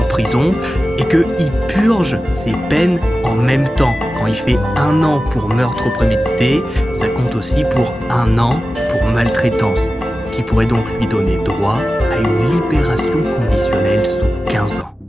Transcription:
0.00 F2 A4 C5 F5, bombo low
0.13 C5 F5, bombo rim
0.24 F3 A3 C4 A4 C5 F5, bombo rim
0.38 C5 F5, bombo rim
0.49 F3 A3 C4 G4 A4 C5 F5
0.62 A4 C5 F5
0.74 C3 A4 C5 F5, bombo low
0.86 C5 F5, bombo rim
1.00 F3 A3 C4 A4 C5 F5, bombo rim
1.12 C5 F5
1.23 F3 A3 C4 A4 C5 F5
1.36 C5 F5
1.48 C3 A4 C5 F5
1.53 bombo rim, bombo low
1.61 A4 C5 F5, bombo rim
1.74 F3 A3 C4 A4 C5 F5
1.78 bombo rim
1.86 C5 F5, bombo rim
1.99 F3 A3 C4 A4 C5 F5
2.11 C5 F5
2.23 C3 A4 C5 F5
2.27 bombo low
2.37 C5 F5, bombo rim
2.49 F3 A3 C4 A4 C5 F5
2.54 bombo rim
2.63 A4 C5 F5
2.75 F3 A3 C4 A4 C5 F5
2.89 C5 F5
3.00 A2 E4 A4 C5 E5 A5, bombo rim, bombo low
3.14 E4 A4 A5, bombo rim
3.25 E3 A3 C4 E4 A4 E5 A5, bombo rim
3.38 E4 A4 C5 A5, bombo rim
3.50 E3 A3 C4 E4 A4 D5 E5 A5
3.64 E4 A4 C5 E5 A5
3.75 E2 E4 A4 C5 E5 A5, bombo low
3.88 E4 A4 A5, bombo rim
4.00 E3 A3 C4 E4 A4 C5 E5 A5, bombo rim
4.12 E4 A4 D5 A5
4.24 E3 A3 C4 E4 A4 C5 E5 A5
4.39 E4 A4 A5
4.51 G2 B4 D5 G5 B5, bombo low
4.63 G4 B4 D5 G5 B5
4.74 D3 G3 B3 G4 B4 D5 G5 B5, bombo rim
4.88 B4 D5 B5
5.01 D3 G3 B3 G4 B4 D5 G5 B5
5.13 B4 D5 B5, bombo rim
5.26 D3 B4 D5 G5 B5, bombo low
5.38 B4 D5 B5, bombo rim
5.49 D3 G3 B3 B4 D5 G5 B5, bombo rim
5.64 G4 B4 D5 G5 B5
5.74 D3 G3 B3 G4 B4 D5 G5 B5
5.89 B4 D5 B5
5.99 F2 A4 C5 F5, bombo rim, bombo low
6.13 C5 F5
6.24 F3 A3 C4 A4 C5 F5, bombo rim
6.39 C5 F5, bombo rim
6.49 F3 A3 C4 G4 A4 C5
6.53 F5
6.64 A4 C5 F5
6.74 C3 A4 C5 F5, bombo low
6.88 C5 F5, bombo rim
6.99 F3 A3 C4 A4 C5 F5, bombo rim
7.13 C5 F5
7.23 F3 A3 C4 A4 C5
7.27 C5 F5
7.38 C5 F5
7.49 C3 A4 C5, bombo rim, bombo low
7.53 F5
7.64 A4 C5 F5, bombo rim
7.75 F3 A3 C4 A4 C5 F5, bombo rim
7.89 C5 F5, bombo rim
8.00 F3 A3 C4 A4 C5 F5
8.14 C5 F5
8.25 C3 A4 C5 F5, bombo low
8.38 C5 F5, bombo rim
8.50 F3 A3 C4 A4 C5 F5, bombo rim
8.62 A4 C5 F5
8.75 F3 A3 C4 A4 C5 D5 F5
8.87 C5 F5
9.01 A2 E4 A4 C5 E5 A5, bombo rim, bombo low
9.13 E4 A4 A5, bombo rim
9.24 E3 A3 C4 E4 A4 C5 E5 A5, bombo rim
9.38 E4 A4 A5, bombo rim
9.50 E3 A3 C4 E4 A4 E5 A5
9.64 E4 A4 C5 E5 A5
9.75 E2 E4 A4 C5 E5 A5, bombo low
9.89 E4 A4 A5, bombo rim
9.99 E3 A3 C4 E4 A4 C5 E5 A5, bombo rim
10.14 E4 A4 A5
10.25 E3 A3 C4 E4 A4 E5 A5
10.39 E4 A4 A5
10.50 A2 E4 A4 E5 A5, bombo low
10.63 E4 A4 C5 E5 A5
10.75 E3 A3 C4 E4 A4 C5 E5 A5, bombo rim
10.89 E4 A4 A5
11.00 E3 A3 C4 E4 A4 C5 E5 A5
11.14 E4 A4 A5
11.24 E2 E4 A4 E5 A5, bombo low
11.39 E4 A4 A5
11.49 E3 A3 C4 E4 A4 E5 A5, bombo rim
11.62 E4 A4 C5 E5 A5
11.74 E3 A3 C4 E4 A4 C5 D5 E5 A5
11.88 E4 A4 A5, bombo rim
11.99 F2 G4 A4 C5 F5, bombo rim, bombo low
12.05 F4
12.11 C5 F5, bombo rim
12.23 F3 A3 C4 F4 A4 C5 F5, bombo rim
12.35 C5 F5, bombo rim
12.48 F3 A3 C4 E4 G4 A4 C5 F5
12.62 A4 C5 F5
12.73 C3 G4 A4 C5 F5, bombo low
12.79 F4
12.86 C5 F5, bombo rim
12.97 F3 A3 C4 A4 C5 F5, bombo rim
13.01 F4
13.12 C5 F5
13.23 F3 A3 C4 G4 A4 C5 F5
13.36 C5 F5
13.40 B4 D5
13.48 C3 F4 A4 C5 F5, bombo rim, bombo low
13.61 A4 C5 F5, bombo rim
13.72 F3 A3 C4 A4 C5 F5, bombo rim
13.85 C5 F5, bombo rim
13.97 F3 A3 C4 A4 C5 F5
14.09 C5 F5
14.21 C3 A4 C5 F5, bombo low
14.34 C5 F5, bombo rim
14.45 F3 A3 C4 A4 C5 F5, bombo rim
14.58 A4 C5 F5
14.70 F3 A3 C4 A4 C5 F5

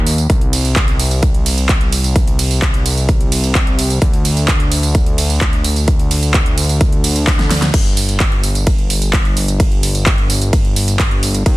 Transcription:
Already playing: D#2
0.07 open hi-hat, tambourine
0.18 closed hi-hat, tambourine
0.30 C2, kick, closed hi-hat, tambourine
0.41 closed hi-hat
0.53 open hi-hat, ride, tambourine
0.65 closed hi-hat, tambourine
0.76 kick, clap, closed hi-hat
0.88 closed hi-hat
1.00 open hi-hat, ride, tambourine
1.11 closed hi-hat, tambourine
1.23 kick, closed hi-hat, tambourine
1.34 closed hi-hat
1.46 open hi-hat, ride, tambourine
1.58 closed hi-hat, tambourine
1.69 kick, clap, closed hi-hat, tambourine
1.81 closed hi-hat
1.92 open hi-hat, ride, tambourine
2.04 closed hi-hat, tambourine
2.16 kick, closed hi-hat, tambourine
2.27 closed hi-hat
2.39 open hi-hat, ride, tambourine
2.51 closed hi-hat, tambourine
2.62 kick, clap, closed hi-hat
2.74 closed hi-hat
2.86 open hi-hat, ride, tambourine
2.97 closed hi-hat, tambourine
3.09 kick, closed hi-hat, tambourine
3.21 closed hi-hat
3.32 open hi-hat, ride, tambourine
3.44 closed hi-hat, tambourine
3.55 kick, clap, closed hi-hat, tambourine
3.67 closed hi-hat
3.79 open hi-hat, ride, tambourine
3.90 closed hi-hat, tambourine
4.02 D2, kick, closed hi-hat, tambourine
4.13 closed hi-hat
4.25 open hi-hat, ride, tambourine
4.37 closed hi-hat, tambourine
4.48 kick, clap, closed hi-hat, tambourine
4.60 closed hi-hat
4.72 open hi-hat, ride, tambourine
4.83 closed hi-hat, tambourine
4.95 kick, closed hi-hat, tambourine
5.06 closed hi-hat
5.18 open hi-hat, ride, tambourine
5.30 closed hi-hat, tambourine
5.41 kick, clap, closed hi-hat, tambourine
5.53 closed hi-hat
5.64 open hi-hat, ride, tambourine
5.76 closed hi-hat, tambourine
5.88 kick, closed hi-hat, tambourine
5.99 closed hi-hat
6.11 open hi-hat, ride, tambourine
6.23 closed hi-hat, tambourine
6.34 kick, clap, closed hi-hat, tambourine
6.46 closed hi-hat
6.58 open hi-hat, ride, tambourine
6.69 closed hi-hat, tambourine
6.81 kick, closed hi-hat, tambourine
6.92 closed hi-hat
7.04 open hi-hat, ride, tambourine
7.16 closed hi-hat, tambourine
7.27 kick, snare, clap, open hi-hat, tambourine
7.39 snare, closed hi-hat
7.51 snare, open hi-hat, ride, tambourine
7.62 snare, closed hi-hat, tambourine
7.74 G1, kick, closed hi-hat, crash, ride, tambourine
7.85 closed hi-hat
7.97 open hi-hat, tambourine
8.09 closed hi-hat, tambourine
8.20 kick, clap, closed hi-hat, ride, tambourine
8.32 closed hi-hat
8.44 open hi-hat, tambourine
8.55 closed hi-hat, tambourine
8.67 kick, closed hi-hat, ride, tambourine
8.78 closed hi-hat
8.90 open hi-hat, tambourine
9.02 closed hi-hat, tambourine
9.13 kick, clap, closed hi-hat, ride, tambourine
9.25 closed hi-hat
9.37 open hi-hat, tambourine
9.48 closed hi-hat, tambourine
9.60 kick, closed hi-hat, ride, tambourine
9.72 closed hi-hat
9.83 open hi-hat, tambourine
9.95 closed hi-hat, tambourine
10.06 kick, clap, closed hi-hat, ride, tambourine
10.18 closed hi-hat
10.30 open hi-hat, tambourine
10.41 closed hi-hat, tambourine
10.53 kick, closed hi-hat, ride, tambourine
10.65 closed hi-hat
10.76 open hi-hat, tambourine
10.88 closed hi-hat, tambourine
10.99 kick, clap, closed hi-hat, ride, tambourine
11.11 closed hi-hat
11.23 open hi-hat, tambourine
11.34 closed hi-hat, tambourine
11.46 D#2, kick, closed hi-hat, ride, tambourine

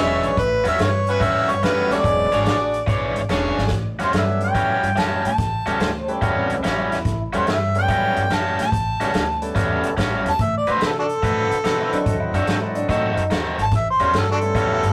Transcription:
Already playing: E1 E3 F#3 G#3 C#4 D4 E4 F#4 G#4 C#5
0.00 E5
0.23 B1 C#5, closed hi-hat
0.37 A1 B4, kick, closed hi-hat
0.64 E2 A2 G3 C#4 F#4, snare, closed hi-hat
0.68 E5
0.79 G2 C#5, snare, closed hi-hat
1.07 B3 C#4 F#4 G4 B4, closed hi-hat
1.20 E2 A2 G3 C#4 F#4 E5, kick, closed hi-hat
1.48 G2 C#5, closed hi-hat
1.62 F#2 A2 G3 A3 B3 C#4 F#4 B4, snare, closed hi-hat
1.90 D#2 A3 C#4 F#4 G4 A4 D5, snare, closed hi-hat
2.04 E1 F#3 G#3 C#4 D4 E4, kick, closed hi-hat
2.32 G#1 E3 D4 F#4 G#4 C#5 D5, closed hi-hat
2.45 A1, snare, closed hi-hat
2.74 closed hi-hat
2.87 B1 E3 D4 G#4 C#5, kick, closed hi-hat
3.15 G#1, closed hi-hat
3.29 E1 E3 C#4 D4 F#4 G#4 C#5, snare, closed hi-hat
3.57 G#1, snare
3.67 A1, kick, snare, closed hi-hat
3.99 E2 A2 G3 C#4 F#4, snare, closed hi-hat
4.03 C5
4.13 G2 F#3 G3 A3 B3 C#4, snare, closed hi-hat
4.17 E5
4.40 G5, closed hi-hat
4.55 E2 A2 G3 C#4 F#4, kick, closed hi-hat
4.83 G2, closed hi-hat
4.96 F#2 A2 G3 C#4 F#4 A5, snare, closed hi-hat
5.25 A2 A5, closed hi-hat
5.38 A1, kick, snare, closed hi-hat
5.66 C#2 A2 G3 A3 B3 C#4 F#4, closed hi-hat
5.80 D2 C5, snare, closed hi-hat
6.08 G3 A3 B3 C#4 E4 G4, closed hi-hat
6.21 E2 A2 G3 C#4 F#4, kick, closed hi-hat
6.37 C4
6.50 C#2, closed hi-hat
6.63 A1 A2 G3 C#4 E4 F#4, snare, closed hi-hat
6.79 E4
6.91 E2 E4, snare, closed hi-hat
7.05 A1, kick, snare, closed hi-hat
7.33 E2 A2 G3 A3 B3 C#4 F#4, closed hi-hat
7.37 C5
7.47 G2, snare, closed hi-hat
7.51 E5
7.75 F#3 G3 A3 B3 C#4 G5, closed hi-hat
7.88 E2 A2 G3 C#4 F#4, kick, closed hi-hat
8.16 G2, closed hi-hat
8.30 F#2 A2 G3 C#4 F#4, snare, closed hi-hat
8.35 A5
8.58 A2 A5, snare, closed hi-hat
8.72 A1, kick, closed hi-hat
9.00 C#2 A2 G3 A3 B3 C#4 F#4, snare, closed hi-hat
9.14 D2, snare, closed hi-hat
9.42 G3 A3 B3 C#4 A4, closed hi-hat
9.55 E2 A2 G3 C#4 F#4, kick, snare, closed hi-hat
9.83 C#2, closed hi-hat
9.97 A1 A2 G3 C#4 F#4, kick, snare, closed hi-hat
10.25 E2, snare, closed hi-hat
10.30 A5
10.39 D2 E5, kick, closed hi-hat
10.58 D5
10.66 A2 D3 C4 F#4 B4, closed hi-hat
10.73 C5
10.80 C3, snare, closed hi-hat
10.86 A4
10.99 D4 F#4 A4
11.09 closed hi-hat
11.23 A2 D3 C4 F#4 B4, kick, closed hi-hat
11.51 C3, closed hi-hat
11.64 B2 D3 C4 F#4 A4 B4, snare, closed hi-hat
11.80 E4
11.92 D3 F#3 A3 C4 D4 D#4 F#4, closed hi-hat
12.06 D#2 A4, kick, closed hi-hat
12.20 E4
12.33 F#2 D#3 C4 D4 F#4 A4, closed hi-hat
12.47 G#2 F#3 C4 D#4 F#4 A4, snare, closed hi-hat
12.62 E4
12.75 D4, closed hi-hat
12.88 A2 D#3 C4 D#4 F#4 A4, kick, snare, closed hi-hat
13.17 F#2, closed hi-hat
13.30 D#2 D#3 C4 F#4 A4, snare, closed hi-hat
13.58 G#1, closed hi-hat
13.62 A5
13.71 A1, kick, snare, closed hi-hat
13.76 E5
13.90 C5
13.99 E2 A2 G3 A3 B3 C#4 F#4, closed hi-hat
14.04 C5
14.13 G2, snare, closed hi-hat
14.18 A4
14.32 D4 F#4 A4
14.41 G3 A3 B3 C#4 E4, closed hi-hat
14.55 E2 A2 G3 C#4 F#4, kick, closed hi-hat
14.83 G2, closed hi-hat

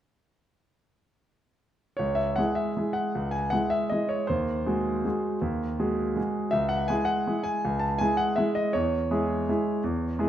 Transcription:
1.97 C#2 C#5
2.15 E5
2.36 G#3 E4 G#4 F#5
2.55 E5
2.77 G#3 E4 G#4
2.93 F#5
3.15 C#2
3.31 G#5
3.50 G#3 E4 G#4 F#5
3.70 E5
3.90 G#3 E4 G#4 D#5
4.09 C#5
4.27 D#2 C5
4.66 G#3 F#4 G#4
5.05 G#3 F#4 G#4
5.41 D#2
5.79 G#3 F#4 G#4
6.16 G#3 F#4 G#4
6.51 C#2 E5
6.69 F#5
6.88 G#3 E4 G#4 G#5
7.05 F#5
7.27 G#3 E4 G#4
7.44 G#5
7.65 C#2
7.79 A5
7.99 G#3 E4 G#4 G#5
8.17 F#5
8.36 G#3 E4 G#4 E5
8.55 D#5
8.73 E2 C#5
9.11 G#3 E4 G#4
9.49 G#3 E4 G#4
9.84 E2
10.19 G#3 E4 G#4

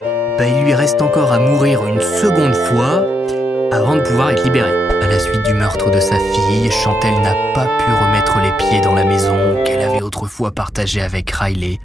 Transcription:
0.03 A#2 A#4 D5
1.00 G#2 C5
1.80 A#4
1.94 F2 A4 C5
2.12 E5
2.26 F5
2.58 E5
2.75 C5
2.90 C3 G4 D5
3.07 A#4
3.23 C5
3.54 A#4
3.71 D5
3.85 F2 A4 C5
5.44 D5
5.60 E5
5.74 G2 A#4 D5
6.07 A#5
6.70 A2 C5 A5 A#5
7.17 A#4
7.64 D3 A4 A5
8.58 G2 A#4 G5
9.07 A4
9.22 F5
9.38 D5
9.54 C3 G4 E5
9.85 A5

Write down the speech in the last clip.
bah, il lui reste encore à mourir une seconde fois avant de pouvoir être libéré. À la suite du meurtre de sa fille, Chantel n'a pas pu remettre les pieds dans la maison qu'elle avait autrefois partagée avec Riley.